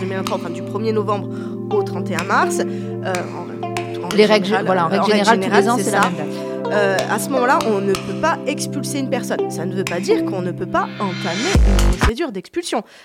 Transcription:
0.00 3.83 A#2 medium
0.00 3.87 G3 medium
0.00 3.83 A3 medium
0.00 5.25 C4 medium
0.00 3.87 F4 medium
0.00 3.83 G4 medium
0.00 0.35 D5 medium
0.00 5.48 D5 medium
0.27 finger snap medium
1.01 4.92 A4 medium
1.71 1.86 G4 medium
2.19 finger snap medium
2.43 3.11 F4 medium
3.15 finger snap medium
3.63 3.72 F4 medium
3.77 3.83 F4 medium
3.77 finger snap medium
3.87 11.51 C3 medium
3.87 11.51 G3 medium
3.87 10.59 D4 medium
3.87 11.51 E4 medium
4.04 10.59 C5 medium
4.04 10.59 E5 medium
4.11 finger snap medium
4.15 10.59 G4 medium
5.55 5.70 G4 medium
6.03 finger snap medium
6.65 6.71 A#4 medium
6.75 6.84 A#4 medium
6.99 finger snap medium
7.37 8.03 D5 medium
7.61 finger snap medium
7.95 finger snap medium
9.39 9.54 G4 medium
9.87 finger snap medium
10.11 10.59 E4 medium
10.59 reverse cymbal medium
11.55 11.90 G1 loud
11.55 12.09 A#2 medium
11.55 12.09 A3 medium
11.55 12.09 C4 medium
11.55 12.09 G4 loud
11.55 kick loud
11.55 closed hi-hat medium
11.55 downlifter medium
11.79 12.09 F4 medium
11.79 finger snap medium
11.79 open hi-hat loud
11.85 12.09 D5 medium
11.85 12.09 A#5 medium
11.93 closed hi-hat medium
12.02 kick loud
12.02 clap loud
12.02 closed hi-hat medium

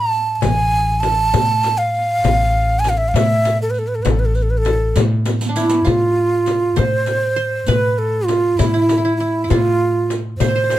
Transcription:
0.00 0.39 A2 medium
0.00 0.35 A5 loud
0.13 riq soft
0.35 0.43 A5 medium
0.42 1.30 A1 loud
0.42 1.02 G#5 loud
0.42 riq medium
0.42 frame drum loud
1.00 1.79 A5 loud
1.00 riq soft
1.00 frame drum medium
1.34 2.20 A2 medium
1.34 riq medium
1.34 frame drum loud
1.63 riq medium
1.63 frame drum medium
1.78 2.81 F5 loud
1.94 riq soft
2.24 3.11 A1 loud
2.24 riq medium
2.24 frame drum medium
2.79 2.91 G#5 medium
2.84 riq soft
2.84 frame drum medium
2.89 2.99 F5 medium
2.98 3.10 E5 medium
3.08 3.10 F5 medium
3.08 3.17 F5 medium
3.14 4.01 A2 loud
3.14 3.61 E5 loud
3.14 riq medium
3.14 frame drum loud
3.45 riq medium
3.45 frame drum medium
3.62 3.72 A4 medium
3.70 3.80 B4 medium
3.70 riq soft
3.79 3.89 A4 medium
3.88 3.97 B4 medium
3.95 4.04 A4 medium
4.03 4.92 A1 loud
4.03 4.11 B4 medium
4.03 riq medium
4.03 frame drum loud
4.10 4.21 A4 medium
4.19 4.27 B4 medium
4.25 4.37 A4 medium
4.35 4.44 B4 medium
4.35 riq soft
4.43 4.52 A4 medium
4.50 4.59 B4 medium
4.58 4.98 A4 medium
4.65 riq soft
4.65 frame drum medium
4.96 5.83 A2 loud
4.96 riq medium
4.96 frame drum loud
5.25 riq medium
5.25 frame drum medium
5.41 riq medium
5.49 6.98 D4 medium
5.56 5.91 E4 medium
5.56 5.90 E4 medium
5.56 riq medium
5.69 riq medium
5.85 6.74 A2 medium
5.85 7.19 F4 medium
5.85 6.80 F4 loud
5.85 riq medium
5.85 frame drum medium
6.46 riq soft
6.46 frame drum medium
6.76 7.65 A2 medium
6.76 7.36 C5 medium
6.76 7.70 C5 loud
6.76 riq medium
6.76 frame drum medium
7.06 riq soft
7.06 frame drum medium
7.36 7.74 C5 medium
7.67 8.55 A2 loud
7.67 8.00 B4 medium
7.67 8.77 B4 medium
7.67 riq medium
7.67 frame drum medium
7.98 8.27 A4 medium
8.25 8.59 F4 medium
8.25 riq soft
8.25 frame drum medium
8.58 9.46 A2 medium
8.58 9.16 E4 medium
8.58 8.66 E4 medium
8.58 riq medium
8.58 frame drum medium
8.66 8.73 E4 medium
8.74 8.81 E4 medium
8.82 8.89 E4 soft
8.89 8.97 E4 soft
8.89 riq medium
8.89 frame drum medium
8.98 9.04 E4 medium
9.05 9.20 E4 medium
9.17 9.51 E4 medium
9.17 9.44 E4 medium
9.44 9.57 E4 soft
9.49 10.37 A2 loud
9.49 10.14 F4 loud
9.49 10.79 F4 medium
9.49 riq medium
9.49 frame drum medium
10.10 riq medium
10.10 frame drum medium
10.38 10.79 A2 medium
10.38 10.79 C5 loud
10.38 10.48 C5 medium
10.38 riq medium
10.38 frame drum loud
10.48 10.55 C5 medium
10.56 10.64 C5 medium
10.64 10.69 C5 soft
10.70 10.76 C5 soft
10.70 riq medium
10.70 frame drum medium

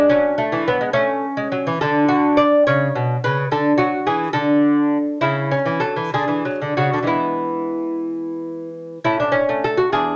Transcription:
0.09 0.42 F#3 medium
0.09 0.37 C#4 medium
0.38 0.66 A3 medium
0.52 0.66 E3 medium
0.67 0.80 F#3 medium
0.67 0.93 B3 medium
0.81 0.93 G#3 medium
0.93 1.25 A3 medium
0.93 1.75 C#4 medium
1.37 1.51 G#3 medium
1.52 1.65 F#3 medium
1.67 1.80 E3 medium
1.81 2.43 D3 medium
1.81 2.08 A4 medium
2.08 2.36 F#4 medium
2.37 2.64 D5 medium
2.67 2.87 C#3 medium
2.67 3.20 C#5 medium
2.95 3.15 B2 medium
3.24 3.44 C#3 medium
3.24 3.50 B4 medium
3.52 3.71 D3 medium
3.52 3.78 A4 medium
3.78 3.99 F#3 medium
3.78 4.05 F#4 medium
4.07 4.27 E3 medium
4.07 4.33 G#4 medium
4.33 4.96 D3 medium
4.33 5.17 A4 medium
5.21 5.54 C#3 medium
5.21 5.50 E4 medium
5.51 5.80 C#4 medium
5.65 5.80 E3 medium
5.80 5.95 F#3 medium
5.80 6.10 A4 medium
5.96 6.11 E3 soft
6.14 6.27 D3 medium
6.14 6.74 G#4 medium
6.28 6.42 E3 soft
6.45 6.59 F#3 medium
6.62 6.76 D3 soft
6.77 6.92 C#3 soft
6.77 7.07 F#4 medium
6.93 7.02 D3 soft
7.03 8.97 E3 soft
7.03 8.98 G#3 soft
7.07 8.99 B3 soft
7.07 8.68 E4 medium
9.04 9.40 A2 medium
9.04 9.31 C#4 soft
9.04 9.19 E4 medium
9.20 9.34 D4 medium
9.32 9.61 C#4 medium
9.49 9.84 A3 medium
9.64 9.78 A4 medium
9.77 9.92 F#4 medium
9.92 10.15 E2 medium
9.92 10.15 D4 soft
9.92 10.15 G#4 medium

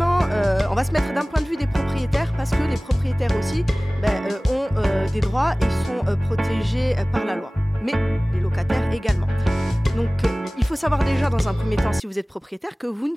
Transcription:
0.00 0.40 F#1 medium
0.20 0.43 F#3 medium
0.20 0.43 C#4 medium
0.20 0.43 E4 medium
0.20 0.43 A4 medium
0.20 kick medium
0.20 closed hi-hat medium
0.44 0.59 A1 medium
0.44 closed hi-hat soft
0.59 0.96 F#1 medium
0.59 kick loud
0.59 cross-stick loud
0.59 closed hi-hat medium
0.97 1.20 F#3 medium
0.97 1.20 C#4 medium
0.97 1.20 E4 medium
0.97 1.21 A4 medium
0.97 kick medium
0.97 closed hi-hat medium
1.21 closed hi-hat soft
1.36 kick loud
1.36 cross-stick medium
1.36 closed hi-hat medium
1.61 1.75 G1 medium
1.75 2.11 F#1 medium
1.75 1.97 F#3 medium
1.75 1.98 C#4 medium
1.75 1.98 E4 medium
1.75 1.98 A4 medium
1.75 kick medium
1.75 closed hi-hat medium
1.98 closed hi-hat soft
2.13 2.50 A1 medium
2.13 kick loud
2.13 cross-stick loud
2.13 closed hi-hat medium
2.52 2.74 E1 medium
2.52 2.75 F#3 medium
2.52 2.75 C#4 medium
2.52 2.75 E4 medium
2.52 2.75 A4 medium
2.52 kick medium
2.52 closed hi-hat medium
2.76 closed hi-hat medium
2.91 3.49 F#1 loud
2.91 kick loud
2.91 closed hi-hat medium
3.29 3.52 F#3 medium
3.29 3.52 C#4 medium
3.29 3.52 E4 medium
3.29 3.52 A4 medium
3.29 kick loud
3.29 closed hi-hat medium
3.53 3.68 A1 medium
3.53 closed hi-hat soft
3.68 4.04 F#1 medium
3.68 kick loud
3.68 cross-stick loud
3.68 closed hi-hat medium
4.07 4.29 F#3 medium
4.07 4.29 C#4 medium
4.07 4.29 E4 medium
4.07 4.30 A4 medium
4.07 kick medium
4.07 closed hi-hat medium
4.30 closed hi-hat soft
4.45 kick loud
4.45 closed hi-hat medium
4.70 4.84 G1 medium
4.84 5.20 F#1 medium
4.84 5.06 F#3 medium
4.84 5.06 C#4 medium
4.84 5.07 E4 medium
4.84 5.07 A4 medium
4.84 kick medium
4.84 closed hi-hat medium
5.07 closed hi-hat soft
5.22 5.58 A1 medium
5.22 kick loud
5.22 cross-stick loud
5.22 closed hi-hat medium
5.61 5.83 E1 medium
5.61 5.84 F#3 medium
5.61 5.84 C#4 medium
5.61 5.83 E4 medium
5.61 5.83 A4 medium
5.61 kick medium
5.61 closed hi-hat medium
5.84 5.97 F#3 soft
5.84 5.97 C#4 soft
5.84 5.96 E4 soft
5.84 5.96 A4 soft
5.84 closed hi-hat medium
6.02 6.58 F#1 loud
6.38 6.61 A3 medium
6.38 6.61 C#4 medium
6.38 6.61 E4 medium
6.38 6.61 A4 medium
6.63 6.77 A1 medium
6.79 7.14 F#1 medium
7.16 7.38 A3 medium
7.16 7.38 C#4 medium
7.16 7.38 E4 medium
7.16 7.38 A4 medium
7.56 7.76 G1 medium
7.93 8.15 F#1 medium
7.93 8.15 A3 medium
7.93 8.15 C#4 medium
7.93 8.15 E4 medium
7.93 8.16 A4 medium
8.18 8.31 A1 medium
8.33 8.68 F#1 medium
8.70 8.92 E1 medium
8.70 8.92 A3 medium
8.70 8.92 C#4 medium
8.70 8.93 E4 medium
8.70 8.93 A4 medium
9.09 9.66 F#1 loud
9.09 kick loud
9.09 closed hi-hat medium
9.46 9.69 F#3 medium
9.46 9.69 C#4 medium
9.46 9.69 E4 medium
9.46 9.70 A4 medium
9.46 kick loud
9.46 open hi-hat medium
9.70 9.85 A1 medium
9.70 closed hi-hat soft
9.85 10.22 F#1 loud
9.85 kick loud
9.85 cross-stick loud
9.85 closed hi-hat medium
10.24 10.46 F#3 medium
10.24 10.46 C#4 medium
10.24 10.47 E4 medium
10.24 10.47 A4 loud
10.24 kick medium
10.24 closed hi-hat medium
10.47 closed hi-hat medium
10.62 kick loud
10.62 closed hi-hat medium
10.87 11.00 G1 medium
11.01 11.37 F#1 medium
11.01 11.23 F#3 medium
11.01 11.23 C#4 medium
11.01 11.23 E4 medium
11.01 11.24 A4 medium
11.01 kick medium
11.01 open hi-hat soft
11.24 closed hi-hat soft
11.39 11.75 A1 medium
11.39 kick loud
11.39 cross-stick loud
11.39 closed hi-hat medium
11.77 12.00 E1 medium
11.77 12.00 F#3 medium
11.77 12.00 C#4 medium
11.77 11.99 E4 medium
11.77 11.99 A4 medium
11.77 kick medium
11.77 closed hi-hat medium

